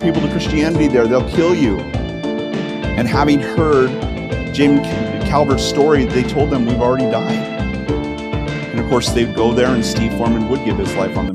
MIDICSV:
0, 0, Header, 1, 7, 480
1, 0, Start_track
1, 0, Tempo, 594059
1, 608, Time_signature, 4, 2, 24, 8
1, 9122, End_track
2, 0, Start_track
2, 0, Title_t, "Lead electric guitar"
2, 0, Program_c, 0, 29
2, 0, Note_on_c, 0, 74, 84
2, 123, Note_off_c, 0, 74, 0
2, 133, Note_on_c, 0, 74, 88
2, 353, Note_off_c, 0, 74, 0
2, 374, Note_on_c, 0, 72, 78
2, 613, Note_off_c, 0, 72, 0
2, 616, Note_on_c, 0, 69, 82
2, 1059, Note_off_c, 0, 69, 0
2, 1085, Note_on_c, 0, 72, 81
2, 1534, Note_off_c, 0, 72, 0
2, 1566, Note_on_c, 0, 74, 90
2, 2034, Note_off_c, 0, 74, 0
2, 2043, Note_on_c, 0, 74, 82
2, 2281, Note_on_c, 0, 72, 92
2, 2293, Note_off_c, 0, 74, 0
2, 2972, Note_off_c, 0, 72, 0
2, 2996, Note_on_c, 0, 71, 81
2, 3232, Note_off_c, 0, 71, 0
2, 3235, Note_on_c, 0, 69, 83
2, 3464, Note_off_c, 0, 69, 0
2, 3480, Note_on_c, 0, 72, 89
2, 4186, Note_off_c, 0, 72, 0
2, 4195, Note_on_c, 0, 72, 89
2, 4769, Note_off_c, 0, 72, 0
2, 4799, Note_on_c, 0, 69, 77
2, 4914, Note_off_c, 0, 69, 0
2, 4917, Note_on_c, 0, 72, 85
2, 5282, Note_on_c, 0, 74, 85
2, 5293, Note_off_c, 0, 72, 0
2, 5397, Note_off_c, 0, 74, 0
2, 5401, Note_on_c, 0, 76, 104
2, 6092, Note_off_c, 0, 76, 0
2, 6123, Note_on_c, 0, 72, 85
2, 6348, Note_off_c, 0, 72, 0
2, 6362, Note_on_c, 0, 69, 87
2, 6839, Note_off_c, 0, 69, 0
2, 6842, Note_on_c, 0, 72, 84
2, 7292, Note_off_c, 0, 72, 0
2, 7316, Note_on_c, 0, 74, 95
2, 7769, Note_off_c, 0, 74, 0
2, 7798, Note_on_c, 0, 74, 88
2, 8037, Note_on_c, 0, 72, 87
2, 8050, Note_off_c, 0, 74, 0
2, 8265, Note_off_c, 0, 72, 0
2, 8275, Note_on_c, 0, 69, 89
2, 8759, Note_off_c, 0, 69, 0
2, 8762, Note_on_c, 0, 72, 83
2, 9122, Note_off_c, 0, 72, 0
2, 9122, End_track
3, 0, Start_track
3, 0, Title_t, "Grand piano"
3, 0, Program_c, 1, 0
3, 0, Control_c, 1, 64, 127
3, 0, Note_on_c, 1, 57, 70
3, 0, Note_on_c, 1, 62, 62
3, 0, Note_on_c, 1, 64, 49
3, 0, Note_on_c, 1, 65, 65
3, 0, Note_on_c, 1, 69, 77
3, 442, Note_off_c, 1, 57, 0
3, 444, Note_off_c, 1, 62, 0
3, 448, Note_off_c, 1, 69, 0
3, 471, Note_off_c, 1, 65, 0
3, 601, Note_on_c, 1, 57, 68
3, 601, Note_on_c, 1, 62, 63
3, 607, Note_on_c, 1, 65, 64
3, 609, Note_on_c, 1, 69, 82
3, 1346, Note_off_c, 1, 57, 0
3, 1346, Note_off_c, 1, 62, 0
3, 1349, Note_off_c, 1, 65, 0
3, 1350, Note_off_c, 1, 69, 0
3, 1803, Note_on_c, 1, 57, 70
3, 1805, Note_on_c, 1, 62, 64
3, 1808, Note_on_c, 1, 65, 62
3, 1814, Note_on_c, 1, 69, 71
3, 2362, Note_off_c, 1, 57, 0
3, 2362, Note_off_c, 1, 62, 0
3, 2364, Note_off_c, 1, 65, 0
3, 2367, Note_off_c, 1, 69, 0
3, 2521, Note_on_c, 1, 57, 72
3, 2525, Note_on_c, 1, 59, 52
3, 2528, Note_off_c, 1, 64, 0
3, 2528, Note_on_c, 1, 64, 65
3, 2532, Note_on_c, 1, 69, 80
3, 2539, Control_c, 1, 64, 0
3, 2576, Note_on_c, 1, 60, 66
3, 2579, Note_off_c, 1, 59, 0
3, 2657, Control_c, 1, 64, 127
3, 3266, Note_off_c, 1, 57, 0
3, 3269, Note_off_c, 1, 64, 0
3, 3272, Note_off_c, 1, 69, 0
3, 3293, Note_off_c, 1, 60, 0
3, 3719, Note_on_c, 1, 57, 71
3, 3722, Note_on_c, 1, 60, 63
3, 3726, Note_on_c, 1, 64, 61
3, 3731, Note_on_c, 1, 69, 75
3, 4280, Note_off_c, 1, 57, 0
3, 4281, Note_off_c, 1, 60, 0
3, 4283, Note_off_c, 1, 64, 0
3, 4286, Note_off_c, 1, 69, 0
3, 4443, Note_on_c, 1, 57, 68
3, 4443, Note_on_c, 1, 60, 66
3, 4447, Note_on_c, 1, 64, 65
3, 4449, Note_on_c, 1, 69, 77
3, 5187, Note_off_c, 1, 57, 0
3, 5187, Note_off_c, 1, 60, 0
3, 5189, Note_off_c, 1, 64, 0
3, 5190, Note_off_c, 1, 69, 0
3, 5643, Note_on_c, 1, 57, 68
3, 5647, Note_on_c, 1, 60, 58
3, 5651, Note_on_c, 1, 64, 61
3, 5653, Note_on_c, 1, 69, 73
3, 6202, Note_off_c, 1, 57, 0
3, 6203, Note_off_c, 1, 60, 0
3, 6205, Note_off_c, 1, 64, 0
3, 6206, Note_off_c, 1, 69, 0
3, 6365, Note_on_c, 1, 57, 67
3, 6369, Note_on_c, 1, 62, 67
3, 6371, Note_on_c, 1, 65, 66
3, 6376, Note_on_c, 1, 69, 79
3, 6378, Control_c, 1, 64, 0
3, 6514, Control_c, 1, 64, 127
3, 7108, Note_off_c, 1, 57, 0
3, 7110, Note_off_c, 1, 62, 0
3, 7111, Note_off_c, 1, 65, 0
3, 7113, Note_off_c, 1, 69, 0
3, 7568, Note_on_c, 1, 57, 71
3, 7569, Note_on_c, 1, 62, 63
3, 7571, Note_on_c, 1, 65, 64
3, 7576, Note_on_c, 1, 69, 74
3, 8124, Note_off_c, 1, 57, 0
3, 8124, Note_off_c, 1, 62, 0
3, 8125, Note_off_c, 1, 65, 0
3, 8128, Note_off_c, 1, 69, 0
3, 8287, Note_on_c, 1, 57, 70
3, 8290, Note_on_c, 1, 62, 68
3, 8293, Note_on_c, 1, 65, 63
3, 8298, Note_on_c, 1, 69, 77
3, 9029, Note_off_c, 1, 57, 0
3, 9030, Note_off_c, 1, 62, 0
3, 9032, Note_off_c, 1, 65, 0
3, 9034, Note_off_c, 1, 69, 0
3, 9122, End_track
4, 0, Start_track
4, 0, Title_t, "Clean electric guitar"
4, 0, Program_c, 2, 27
4, 3, Note_on_c, 2, 62, 68
4, 88, Note_off_c, 2, 62, 0
4, 363, Note_on_c, 2, 60, 68
4, 448, Note_off_c, 2, 60, 0
4, 485, Note_on_c, 2, 62, 61
4, 569, Note_off_c, 2, 62, 0
4, 603, Note_on_c, 2, 62, 75
4, 688, Note_off_c, 2, 62, 0
4, 965, Note_on_c, 2, 60, 69
4, 1049, Note_off_c, 2, 60, 0
4, 1203, Note_on_c, 2, 57, 65
4, 1288, Note_off_c, 2, 57, 0
4, 1445, Note_on_c, 2, 60, 81
4, 1529, Note_off_c, 2, 60, 0
4, 1565, Note_on_c, 2, 60, 73
4, 1649, Note_off_c, 2, 60, 0
4, 1925, Note_on_c, 2, 57, 69
4, 2009, Note_off_c, 2, 57, 0
4, 2046, Note_on_c, 2, 55, 80
4, 2129, Note_off_c, 2, 55, 0
4, 2402, Note_on_c, 2, 57, 70
4, 2487, Note_off_c, 2, 57, 0
4, 2522, Note_on_c, 2, 57, 77
4, 2607, Note_off_c, 2, 57, 0
4, 2884, Note_on_c, 2, 60, 71
4, 2968, Note_off_c, 2, 60, 0
4, 3127, Note_on_c, 2, 57, 62
4, 3210, Note_off_c, 2, 57, 0
4, 3368, Note_on_c, 2, 60, 72
4, 3451, Note_off_c, 2, 60, 0
4, 3487, Note_on_c, 2, 60, 78
4, 3570, Note_off_c, 2, 60, 0
4, 3849, Note_on_c, 2, 57, 67
4, 3931, Note_off_c, 2, 57, 0
4, 4206, Note_on_c, 2, 55, 72
4, 4290, Note_off_c, 2, 55, 0
4, 4329, Note_on_c, 2, 57, 62
4, 4412, Note_off_c, 2, 57, 0
4, 4447, Note_on_c, 2, 57, 77
4, 4530, Note_off_c, 2, 57, 0
4, 4808, Note_on_c, 2, 60, 69
4, 4891, Note_off_c, 2, 60, 0
4, 5047, Note_on_c, 2, 57, 64
4, 5130, Note_off_c, 2, 57, 0
4, 5286, Note_on_c, 2, 55, 74
4, 5369, Note_off_c, 2, 55, 0
4, 5406, Note_on_c, 2, 57, 70
4, 5489, Note_off_c, 2, 57, 0
4, 5764, Note_on_c, 2, 55, 69
4, 5848, Note_off_c, 2, 55, 0
4, 5888, Note_on_c, 2, 57, 75
4, 5971, Note_off_c, 2, 57, 0
4, 6247, Note_on_c, 2, 60, 74
4, 6330, Note_off_c, 2, 60, 0
4, 6369, Note_on_c, 2, 62, 82
4, 6451, Note_off_c, 2, 62, 0
4, 6728, Note_on_c, 2, 64, 74
4, 6811, Note_off_c, 2, 64, 0
4, 6966, Note_on_c, 2, 62, 61
4, 7049, Note_off_c, 2, 62, 0
4, 7205, Note_on_c, 2, 64, 73
4, 7289, Note_off_c, 2, 64, 0
4, 7326, Note_on_c, 2, 64, 79
4, 7410, Note_off_c, 2, 64, 0
4, 7687, Note_on_c, 2, 62, 68
4, 7770, Note_off_c, 2, 62, 0
4, 8048, Note_on_c, 2, 60, 71
4, 8131, Note_off_c, 2, 60, 0
4, 8171, Note_on_c, 2, 62, 62
4, 8253, Note_off_c, 2, 62, 0
4, 8286, Note_on_c, 2, 62, 80
4, 8369, Note_off_c, 2, 62, 0
4, 8645, Note_on_c, 2, 60, 71
4, 8729, Note_off_c, 2, 60, 0
4, 8887, Note_on_c, 2, 57, 62
4, 8970, Note_off_c, 2, 57, 0
4, 9122, End_track
5, 0, Start_track
5, 0, Title_t, "Slap bass"
5, 0, Program_c, 3, 36
5, 129, Note_on_c, 3, 36, 86
5, 308, Note_off_c, 3, 36, 0
5, 371, Note_on_c, 3, 36, 77
5, 550, Note_off_c, 3, 36, 0
5, 608, Note_on_c, 3, 38, 99
5, 788, Note_off_c, 3, 38, 0
5, 969, Note_on_c, 3, 38, 86
5, 1058, Note_off_c, 3, 38, 0
5, 1092, Note_on_c, 3, 41, 88
5, 1270, Note_off_c, 3, 41, 0
5, 1328, Note_on_c, 3, 38, 81
5, 1508, Note_off_c, 3, 38, 0
5, 1566, Note_on_c, 3, 33, 83
5, 1747, Note_off_c, 3, 33, 0
5, 2292, Note_on_c, 3, 31, 81
5, 2470, Note_off_c, 3, 31, 0
5, 2530, Note_on_c, 3, 33, 92
5, 2709, Note_off_c, 3, 33, 0
5, 2888, Note_on_c, 3, 45, 98
5, 3068, Note_off_c, 3, 45, 0
5, 3250, Note_on_c, 3, 33, 81
5, 3429, Note_off_c, 3, 33, 0
5, 3487, Note_on_c, 3, 28, 85
5, 3732, Note_off_c, 3, 28, 0
5, 3732, Note_on_c, 3, 33, 83
5, 3910, Note_off_c, 3, 33, 0
5, 3972, Note_on_c, 3, 31, 83
5, 4151, Note_off_c, 3, 31, 0
5, 4212, Note_on_c, 3, 31, 83
5, 4391, Note_off_c, 3, 31, 0
5, 4450, Note_on_c, 3, 33, 101
5, 4629, Note_off_c, 3, 33, 0
5, 4810, Note_on_c, 3, 33, 88
5, 4899, Note_off_c, 3, 33, 0
5, 4935, Note_on_c, 3, 36, 85
5, 5112, Note_off_c, 3, 36, 0
5, 5169, Note_on_c, 3, 33, 75
5, 5348, Note_off_c, 3, 33, 0
5, 5410, Note_on_c, 3, 28, 93
5, 5589, Note_off_c, 3, 28, 0
5, 6135, Note_on_c, 3, 36, 76
5, 6312, Note_off_c, 3, 36, 0
5, 6373, Note_on_c, 3, 38, 98
5, 6551, Note_off_c, 3, 38, 0
5, 6731, Note_on_c, 3, 50, 93
5, 6910, Note_off_c, 3, 50, 0
5, 7090, Note_on_c, 3, 38, 83
5, 7269, Note_off_c, 3, 38, 0
5, 7332, Note_on_c, 3, 33, 94
5, 7511, Note_off_c, 3, 33, 0
5, 7574, Note_on_c, 3, 38, 73
5, 7751, Note_off_c, 3, 38, 0
5, 7810, Note_on_c, 3, 36, 88
5, 7989, Note_off_c, 3, 36, 0
5, 8053, Note_on_c, 3, 36, 77
5, 8231, Note_off_c, 3, 36, 0
5, 8290, Note_on_c, 3, 38, 91
5, 8469, Note_off_c, 3, 38, 0
5, 8652, Note_on_c, 3, 38, 89
5, 8740, Note_off_c, 3, 38, 0
5, 8774, Note_on_c, 3, 41, 86
5, 8952, Note_off_c, 3, 41, 0
5, 9012, Note_on_c, 3, 38, 87
5, 9122, Note_off_c, 3, 38, 0
5, 9122, End_track
6, 0, Start_track
6, 0, Title_t, "Muted clean electric guitar strokes"
6, 125, Note_on_c, 9, 29, 40
6, 205, Note_off_c, 9, 29, 0
6, 845, Note_on_c, 9, 29, 38
6, 926, Note_off_c, 9, 29, 0
6, 1325, Note_on_c, 9, 29, 39
6, 1405, Note_off_c, 9, 29, 0
6, 1687, Note_on_c, 9, 29, 42
6, 1768, Note_off_c, 9, 29, 0
6, 2287, Note_on_c, 9, 29, 40
6, 2368, Note_off_c, 9, 29, 0
6, 2764, Note_on_c, 9, 29, 39
6, 2845, Note_off_c, 9, 29, 0
6, 3248, Note_on_c, 9, 29, 40
6, 3328, Note_off_c, 9, 29, 0
6, 3607, Note_on_c, 9, 29, 41
6, 3688, Note_off_c, 9, 29, 0
6, 3967, Note_on_c, 9, 29, 41
6, 4048, Note_off_c, 9, 29, 0
6, 4691, Note_on_c, 9, 29, 41
6, 4772, Note_off_c, 9, 29, 0
6, 5167, Note_on_c, 9, 29, 39
6, 5248, Note_off_c, 9, 29, 0
6, 5526, Note_on_c, 9, 29, 42
6, 5607, Note_off_c, 9, 29, 0
6, 6128, Note_on_c, 9, 29, 41
6, 6208, Note_off_c, 9, 29, 0
6, 6608, Note_on_c, 9, 29, 38
6, 6689, Note_off_c, 9, 29, 0
6, 7085, Note_on_c, 9, 29, 38
6, 7166, Note_off_c, 9, 29, 0
6, 7447, Note_on_c, 9, 29, 40
6, 7528, Note_off_c, 9, 29, 0
6, 7808, Note_on_c, 9, 29, 42
6, 7889, Note_off_c, 9, 29, 0
6, 8527, Note_on_c, 9, 29, 40
6, 8608, Note_off_c, 9, 29, 0
6, 9006, Note_on_c, 9, 29, 40
6, 9087, Note_off_c, 9, 29, 0
6, 9122, End_track
7, 0, Start_track
7, 0, Title_t, "Drums"
7, 6, Note_on_c, 9, 42, 43
7, 87, Note_off_c, 9, 42, 0
7, 118, Note_on_c, 9, 38, 102
7, 120, Note_on_c, 9, 42, 74
7, 199, Note_off_c, 9, 38, 0
7, 201, Note_off_c, 9, 42, 0
7, 248, Note_on_c, 9, 42, 52
7, 329, Note_off_c, 9, 42, 0
7, 366, Note_on_c, 9, 42, 63
7, 369, Note_on_c, 9, 36, 86
7, 447, Note_off_c, 9, 42, 0
7, 450, Note_off_c, 9, 36, 0
7, 484, Note_on_c, 9, 42, 47
7, 565, Note_off_c, 9, 42, 0
7, 606, Note_on_c, 9, 42, 86
7, 607, Note_on_c, 9, 36, 100
7, 687, Note_off_c, 9, 36, 0
7, 687, Note_off_c, 9, 42, 0
7, 728, Note_on_c, 9, 42, 51
7, 808, Note_off_c, 9, 42, 0
7, 848, Note_on_c, 9, 42, 71
7, 928, Note_off_c, 9, 42, 0
7, 967, Note_on_c, 9, 36, 80
7, 971, Note_on_c, 9, 42, 42
7, 1048, Note_off_c, 9, 36, 0
7, 1052, Note_off_c, 9, 42, 0
7, 1089, Note_on_c, 9, 38, 95
7, 1089, Note_on_c, 9, 42, 77
7, 1170, Note_off_c, 9, 38, 0
7, 1170, Note_off_c, 9, 42, 0
7, 1206, Note_on_c, 9, 42, 45
7, 1286, Note_off_c, 9, 42, 0
7, 1324, Note_on_c, 9, 42, 57
7, 1327, Note_on_c, 9, 36, 81
7, 1405, Note_off_c, 9, 42, 0
7, 1407, Note_off_c, 9, 36, 0
7, 1448, Note_on_c, 9, 42, 45
7, 1529, Note_off_c, 9, 42, 0
7, 1566, Note_on_c, 9, 36, 82
7, 1568, Note_on_c, 9, 42, 80
7, 1647, Note_off_c, 9, 36, 0
7, 1649, Note_off_c, 9, 42, 0
7, 1687, Note_on_c, 9, 42, 44
7, 1768, Note_off_c, 9, 42, 0
7, 1807, Note_on_c, 9, 42, 64
7, 1887, Note_off_c, 9, 42, 0
7, 1930, Note_on_c, 9, 42, 40
7, 2011, Note_off_c, 9, 42, 0
7, 2049, Note_on_c, 9, 38, 102
7, 2052, Note_on_c, 9, 42, 73
7, 2130, Note_off_c, 9, 38, 0
7, 2132, Note_off_c, 9, 42, 0
7, 2174, Note_on_c, 9, 42, 51
7, 2255, Note_off_c, 9, 42, 0
7, 2292, Note_on_c, 9, 36, 86
7, 2294, Note_on_c, 9, 42, 67
7, 2373, Note_off_c, 9, 36, 0
7, 2374, Note_off_c, 9, 42, 0
7, 2416, Note_on_c, 9, 42, 49
7, 2497, Note_off_c, 9, 42, 0
7, 2530, Note_on_c, 9, 36, 105
7, 2533, Note_on_c, 9, 42, 91
7, 2611, Note_off_c, 9, 36, 0
7, 2614, Note_off_c, 9, 42, 0
7, 2652, Note_on_c, 9, 42, 52
7, 2733, Note_off_c, 9, 42, 0
7, 2769, Note_on_c, 9, 42, 67
7, 2850, Note_off_c, 9, 42, 0
7, 2889, Note_on_c, 9, 36, 83
7, 2895, Note_on_c, 9, 42, 40
7, 2970, Note_off_c, 9, 36, 0
7, 2975, Note_off_c, 9, 42, 0
7, 3011, Note_on_c, 9, 38, 91
7, 3011, Note_on_c, 9, 42, 79
7, 3092, Note_off_c, 9, 38, 0
7, 3092, Note_off_c, 9, 42, 0
7, 3131, Note_on_c, 9, 42, 49
7, 3211, Note_off_c, 9, 42, 0
7, 3248, Note_on_c, 9, 42, 61
7, 3249, Note_on_c, 9, 36, 80
7, 3329, Note_off_c, 9, 42, 0
7, 3330, Note_off_c, 9, 36, 0
7, 3372, Note_on_c, 9, 42, 44
7, 3453, Note_off_c, 9, 42, 0
7, 3488, Note_on_c, 9, 36, 77
7, 3492, Note_on_c, 9, 42, 82
7, 3569, Note_off_c, 9, 36, 0
7, 3573, Note_off_c, 9, 42, 0
7, 3610, Note_on_c, 9, 42, 47
7, 3691, Note_off_c, 9, 42, 0
7, 3730, Note_on_c, 9, 42, 62
7, 3811, Note_off_c, 9, 42, 0
7, 3852, Note_on_c, 9, 42, 41
7, 3932, Note_off_c, 9, 42, 0
7, 3968, Note_on_c, 9, 38, 100
7, 3970, Note_on_c, 9, 42, 78
7, 4048, Note_off_c, 9, 38, 0
7, 4051, Note_off_c, 9, 42, 0
7, 4093, Note_on_c, 9, 42, 46
7, 4173, Note_off_c, 9, 42, 0
7, 4212, Note_on_c, 9, 36, 88
7, 4212, Note_on_c, 9, 42, 65
7, 4292, Note_off_c, 9, 36, 0
7, 4293, Note_off_c, 9, 42, 0
7, 4332, Note_on_c, 9, 42, 49
7, 4413, Note_off_c, 9, 42, 0
7, 4448, Note_on_c, 9, 42, 84
7, 4449, Note_on_c, 9, 36, 106
7, 4529, Note_off_c, 9, 42, 0
7, 4530, Note_off_c, 9, 36, 0
7, 4570, Note_on_c, 9, 42, 53
7, 4651, Note_off_c, 9, 42, 0
7, 4690, Note_on_c, 9, 42, 69
7, 4771, Note_off_c, 9, 42, 0
7, 4809, Note_on_c, 9, 36, 82
7, 4811, Note_on_c, 9, 42, 40
7, 4890, Note_off_c, 9, 36, 0
7, 4892, Note_off_c, 9, 42, 0
7, 4932, Note_on_c, 9, 38, 98
7, 4932, Note_on_c, 9, 42, 81
7, 5012, Note_off_c, 9, 42, 0
7, 5013, Note_off_c, 9, 38, 0
7, 5049, Note_on_c, 9, 42, 47
7, 5130, Note_off_c, 9, 42, 0
7, 5169, Note_on_c, 9, 42, 58
7, 5170, Note_on_c, 9, 36, 83
7, 5250, Note_off_c, 9, 36, 0
7, 5250, Note_off_c, 9, 42, 0
7, 5293, Note_on_c, 9, 42, 48
7, 5374, Note_off_c, 9, 42, 0
7, 5409, Note_on_c, 9, 36, 84
7, 5411, Note_on_c, 9, 42, 84
7, 5490, Note_off_c, 9, 36, 0
7, 5492, Note_off_c, 9, 42, 0
7, 5533, Note_on_c, 9, 42, 45
7, 5614, Note_off_c, 9, 42, 0
7, 5654, Note_on_c, 9, 42, 65
7, 5735, Note_off_c, 9, 42, 0
7, 5779, Note_on_c, 9, 42, 42
7, 5859, Note_off_c, 9, 42, 0
7, 5894, Note_on_c, 9, 38, 107
7, 5896, Note_on_c, 9, 42, 71
7, 5975, Note_off_c, 9, 38, 0
7, 5977, Note_off_c, 9, 42, 0
7, 6020, Note_on_c, 9, 42, 48
7, 6101, Note_off_c, 9, 42, 0
7, 6135, Note_on_c, 9, 36, 84
7, 6137, Note_on_c, 9, 42, 68
7, 6215, Note_off_c, 9, 36, 0
7, 6217, Note_off_c, 9, 42, 0
7, 6256, Note_on_c, 9, 42, 48
7, 6337, Note_off_c, 9, 42, 0
7, 6372, Note_on_c, 9, 36, 107
7, 6372, Note_on_c, 9, 42, 83
7, 6452, Note_off_c, 9, 36, 0
7, 6453, Note_off_c, 9, 42, 0
7, 6495, Note_on_c, 9, 42, 50
7, 6576, Note_off_c, 9, 42, 0
7, 6611, Note_on_c, 9, 42, 71
7, 6692, Note_off_c, 9, 42, 0
7, 6731, Note_on_c, 9, 36, 80
7, 6734, Note_on_c, 9, 42, 42
7, 6812, Note_off_c, 9, 36, 0
7, 6815, Note_off_c, 9, 42, 0
7, 6852, Note_on_c, 9, 38, 96
7, 6852, Note_on_c, 9, 42, 79
7, 6933, Note_off_c, 9, 38, 0
7, 6933, Note_off_c, 9, 42, 0
7, 6972, Note_on_c, 9, 42, 47
7, 7053, Note_off_c, 9, 42, 0
7, 7091, Note_on_c, 9, 36, 79
7, 7092, Note_on_c, 9, 42, 56
7, 7172, Note_off_c, 9, 36, 0
7, 7173, Note_off_c, 9, 42, 0
7, 7215, Note_on_c, 9, 42, 47
7, 7296, Note_off_c, 9, 42, 0
7, 7331, Note_on_c, 9, 36, 83
7, 7334, Note_on_c, 9, 42, 83
7, 7412, Note_off_c, 9, 36, 0
7, 7415, Note_off_c, 9, 42, 0
7, 7452, Note_on_c, 9, 42, 45
7, 7533, Note_off_c, 9, 42, 0
7, 7574, Note_on_c, 9, 42, 69
7, 7655, Note_off_c, 9, 42, 0
7, 7689, Note_on_c, 9, 42, 41
7, 7770, Note_off_c, 9, 42, 0
7, 7805, Note_on_c, 9, 38, 103
7, 7807, Note_on_c, 9, 42, 75
7, 7885, Note_off_c, 9, 38, 0
7, 7888, Note_off_c, 9, 42, 0
7, 7930, Note_on_c, 9, 42, 48
7, 8010, Note_off_c, 9, 42, 0
7, 8052, Note_on_c, 9, 36, 89
7, 8052, Note_on_c, 9, 42, 66
7, 8133, Note_off_c, 9, 36, 0
7, 8133, Note_off_c, 9, 42, 0
7, 8171, Note_on_c, 9, 42, 48
7, 8252, Note_off_c, 9, 42, 0
7, 8290, Note_on_c, 9, 36, 105
7, 8291, Note_on_c, 9, 42, 84
7, 8371, Note_off_c, 9, 36, 0
7, 8371, Note_off_c, 9, 42, 0
7, 8409, Note_on_c, 9, 42, 53
7, 8490, Note_off_c, 9, 42, 0
7, 8528, Note_on_c, 9, 42, 69
7, 8609, Note_off_c, 9, 42, 0
7, 8649, Note_on_c, 9, 36, 80
7, 8652, Note_on_c, 9, 42, 40
7, 8730, Note_off_c, 9, 36, 0
7, 8732, Note_off_c, 9, 42, 0
7, 8773, Note_on_c, 9, 38, 100
7, 8773, Note_on_c, 9, 42, 77
7, 8853, Note_off_c, 9, 42, 0
7, 8854, Note_off_c, 9, 38, 0
7, 8891, Note_on_c, 9, 42, 49
7, 8972, Note_off_c, 9, 42, 0
7, 9010, Note_on_c, 9, 36, 81
7, 9013, Note_on_c, 9, 42, 57
7, 9091, Note_off_c, 9, 36, 0
7, 9094, Note_off_c, 9, 42, 0
7, 9122, End_track
0, 0, End_of_file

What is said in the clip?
people to Christianity there. They'll kill you. And having heard James Calvert's story, they told them, we've already died. And of course, they'd go there and Steve Foreman would give his life on the